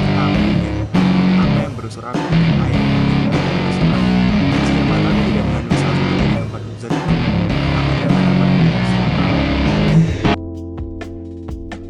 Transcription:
0.00 0.32 G1 medium
0.00 0.34 G2 medium
0.00 0.34 D3 medium
0.00 0.35 G3 medium
0.34 0.52 C#1 medium
0.34 0.52 C#2 medium
0.34 0.53 G#2 loud
0.34 kick loud
0.34 open hi-hat medium
0.53 0.81 C#1 medium
0.53 0.79 C#2 medium
0.53 0.79 G#2 medium
0.94 1.40 F#1 medium
0.94 1.42 F#2 medium
0.94 1.42 C#3 medium
0.94 1.43 F#3 loud
0.94 snare loud
0.94 open hi-hat medium
1.43 1.54 C#1 loud
1.43 1.54 C#2 medium
1.43 1.54 G#2 medium
1.43 kick loud
1.55 open hi-hat medium
2.13 snare loud
2.13 open hi-hat soft
2.32 2.49 E1 medium
2.32 2.49 E2 medium
2.32 2.50 B2 medium
2.32 kick loud
2.51 2.72 C#1 medium
2.51 2.69 C#2 medium
2.51 2.69 G#2 medium
2.73 3.18 C#1 loud
2.73 3.19 C#2 loud
2.73 3.21 G#2 loud
2.73 3.21 C#3 loud
2.73 kick loud
2.73 open hi-hat medium
3.21 muted distorted electric guitar stroke medium
3.21 muted fingered electric bass stroke soft
3.32 3.78 F#1 medium
3.32 3.80 F#2 loud
3.32 3.80 C#3 loud
3.32 3.80 F#3 loud
3.32 snare loud
3.32 open hi-hat medium
3.81 3.92 E1 loud
3.81 3.91 E2 medium
3.81 3.91 B2 medium
3.81 kick loud
3.92 4.27 B1 medium
3.92 4.28 B2 loud
3.92 4.28 F#3 loud
3.92 4.28 B3 loud
3.92 open hi-hat medium
4.29 4.39 C#1 medium
4.29 4.40 C#2 loud
4.29 4.40 G#2 loud
4.29 kick loud
4.40 4.51 F#1 medium
4.40 4.51 F#2 medium
4.40 4.52 C#3 loud
4.51 4.86 C#1 medium
4.51 4.87 C#2 loud
4.51 4.87 G#2 medium
4.51 4.88 C#3 loud
4.51 snare loud
4.51 open hi-hat medium
4.88 5.10 G#1 loud
4.88 5.11 G#2 medium
4.88 5.11 D#3 medium
4.88 5.11 G#3 loud
4.88 kick loud
5.11 5.28 C#1 loud
5.11 5.28 C#2 loud
5.11 5.29 G#2 loud
5.11 kick medium
5.11 open hi-hat medium
5.29 5.58 C#1 medium
5.29 5.55 C#2 medium
5.29 5.55 G#2 medium
5.48 snare soft
5.70 6.16 F#1 medium
5.70 6.19 F#2 loud
5.70 6.19 C#3 loud
5.70 6.19 F#3 loud
5.70 snare loud
5.70 open hi-hat medium
6.19 6.30 C#1 loud
6.19 6.30 C#2 medium
6.19 6.31 G#2 loud
6.19 kick loud
6.30 open hi-hat medium
6.89 snare loud
6.89 open hi-hat medium
7.08 7.26 E1 medium
7.08 7.26 E2 medium
7.08 7.27 B2 medium
7.08 kick loud
7.27 7.49 C#1 medium
7.27 7.45 C#2 medium
7.27 7.46 G#2 medium
7.49 7.94 C#1 loud
7.49 7.97 C#2 loud
7.49 7.97 G#2 loud
7.49 7.98 C#3 loud
7.49 kick loud
7.49 open hi-hat medium
7.87 snare soft
7.98 muted fingered electric bass stroke soft
7.98 muted distorted electric guitar stroke medium
8.09 8.54 F#1 loud
8.09 8.57 F#2 loud
8.09 8.57 C#3 loud
8.09 8.58 F#3 loud
8.09 snare loud
8.09 open hi-hat medium
8.58 8.68 E1 loud
8.58 8.69 E2 medium
8.58 8.69 B2 medium
8.69 9.03 B1 loud
8.69 9.05 B2 loud
8.69 9.06 F#3 loud
8.69 9.06 B3 loud
8.69 high tom medium
8.89 snare medium
9.06 9.16 C#1 medium
9.06 9.17 C#2 medium
9.06 9.18 G#2 loud
9.17 9.28 F#1 medium
9.17 9.28 F#2 medium
9.17 9.29 C#3 medium
9.17 kick medium
9.29 9.62 C#1 medium
9.29 9.65 C#2 medium
9.29 9.65 G#2 medium
9.29 9.66 C#3 loud
9.29 mid tom medium
9.65 9.86 G#1 loud
9.65 9.87 G#2 medium
9.65 9.88 D#3 medium
9.65 9.88 G#3 loud
9.65 snare medium
9.77 kick medium
9.88 kick loud
9.88 crash loud
10.25 10.34 C#1 medium
10.25 10.34 C#2 loud
10.25 10.34 G#2 loud
10.25 10.34 C#3 loud
10.25 kick loud

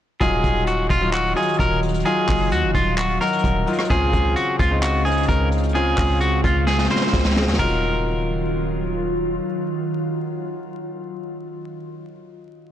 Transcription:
0.20 0.43 D#1 loud
0.20 3.87 D#3 medium
0.20 0.74 F#3 loud
0.20 3.87 F#3 medium
0.20 0.75 D#4 medium
0.20 0.75 F4 loud
0.20 0.64 G#4 loud
0.20 7.55 F5 medium
0.20 kick loud
0.20 closed hi-hat medium
0.44 0.88 D#1 loud
0.44 kick medium
0.44 closed hi-hat medium
0.67 0.87 F#4 medium
0.67 closed hi-hat medium
0.90 1.35 D#1 loud
0.90 1.10 F4 medium
0.90 kick loud
0.90 closed hi-hat medium
1.01 1.24 F#3 medium
1.01 1.25 D#4 medium
1.01 1.25 F4 medium
1.13 1.33 F#4 medium
1.13 clap loud
1.13 closed hi-hat medium
1.36 1.82 F#3 medium
1.36 1.82 D#4 medium
1.36 1.83 F4 medium
1.36 1.56 G#4 medium
1.36 closed hi-hat medium
1.42 closed hi-hat medium
1.48 closed hi-hat medium
1.54 closed hi-hat medium
1.59 2.04 D#1 loud
1.59 1.79 A#4 medium
1.59 kick loud
1.59 closed hi-hat medium
1.83 closed hi-hat medium
1.88 closed hi-hat medium
1.94 closed hi-hat medium
2.00 closed hi-hat medium
2.05 2.67 F#3 loud
2.05 2.67 D#4 medium
2.05 2.67 F4 loud
2.05 2.49 G#4 loud
2.05 closed hi-hat medium
2.29 2.53 F#1 loud
2.29 kick medium
2.29 clap medium
2.29 open hi-hat medium
2.52 2.65 D#2 loud
2.52 2.72 F#4 medium
2.52 closed hi-hat medium
2.63 2.74 F#1 loud
2.75 3.19 D#1 loud
2.75 2.94 F4 medium
2.75 kick loud
2.75 closed hi-hat medium
2.98 3.18 F#4 medium
2.98 clap loud
2.98 closed hi-hat medium
3.20 3.51 F#3 medium
3.20 3.52 D#4 medium
3.20 3.52 F#4 medium
3.20 3.86 A#4 medium
3.20 cross-stick medium
3.20 closed hi-hat medium
3.27 closed hi-hat medium
3.33 closed hi-hat medium
3.38 closed hi-hat medium
3.44 3.66 D#1 loud
3.44 kick loud
3.44 closed hi-hat medium
3.67 3.82 F#3 medium
3.67 3.82 D#4 medium
3.67 3.83 F4 medium
3.67 closed hi-hat medium
3.73 closed hi-hat medium
3.79 cross-stick loud
3.79 closed hi-hat medium
3.84 closed hi-hat medium
3.90 4.12 C#2 loud
3.90 4.44 C#3 medium
3.90 7.56 C#3 medium
3.90 4.44 C4 medium
3.90 7.56 C4 medium
3.90 4.44 F4 loud
3.90 4.34 G#4 loud
3.90 kick loud
4.13 4.35 C#2 loud
4.13 kick medium
4.13 closed hi-hat medium
4.36 4.56 F#4 medium
4.36 closed hi-hat medium
4.59 5.26 C#2 loud
4.59 4.79 F4 medium
4.59 kick loud
4.59 closed hi-hat medium
4.70 4.94 C#3 medium
4.70 4.94 C4 medium
4.70 4.94 D#4 medium
4.82 5.02 F#4 medium
4.82 clap loud
4.82 closed hi-hat medium
5.05 5.51 C#3 medium
5.05 5.52 C4 medium
5.05 5.52 D#4 medium
5.05 5.25 G#4 medium
5.05 closed hi-hat medium
5.11 closed hi-hat medium
5.17 closed hi-hat medium
5.23 closed hi-hat medium
5.28 5.95 C#2 loud
5.28 5.48 A#4 medium
5.28 kick loud
5.28 closed hi-hat medium
5.52 closed hi-hat medium
5.58 closed hi-hat medium
5.63 closed hi-hat medium
5.69 closed hi-hat medium
5.74 6.36 C#3 loud
5.74 6.36 C4 medium
5.74 6.36 F4 loud
5.74 6.18 G#4 loud
5.74 closed hi-hat medium
5.98 6.42 C#2 loud
5.98 kick medium
5.98 clap medium
5.98 open hi-hat medium
6.21 6.41 F#4 medium
6.21 closed hi-hat medium
6.44 6.88 C#2 loud
6.44 6.64 F4 medium
6.44 kick loud
6.44 closed hi-hat medium
6.67 6.87 G#4 medium
6.67 snare medium
6.73 snare medium
6.79 snare medium
6.84 snare medium
6.90 7.21 C#3 medium
6.90 7.21 C4 medium
6.90 7.21 F4 medium
6.90 7.56 C5 medium
6.90 snare medium
6.96 snare medium
7.02 snare medium
7.07 snare medium
7.13 7.49 C#2 loud
7.13 kick loud
7.13 snare medium
7.19 snare medium
7.25 snare loud
7.31 snare medium
7.36 7.51 C#3 medium
7.36 7.52 C4 medium
7.36 7.52 G#4 loud
7.36 snare loud
7.42 snare medium
7.48 7.59 D#2 loud
7.48 snare loud
7.54 11.60 F#3 medium
7.54 snare loud
7.59 9.40 D#1 loud
7.59 11.62 D#3 medium
7.59 11.62 F#3 medium
7.59 11.62 D#4 medium
7.59 11.62 F4 medium
7.59 11.64 F4 medium
7.59 8.94 A#4 medium
7.59 kick loud
7.59 floor tom loud
7.59 crash medium

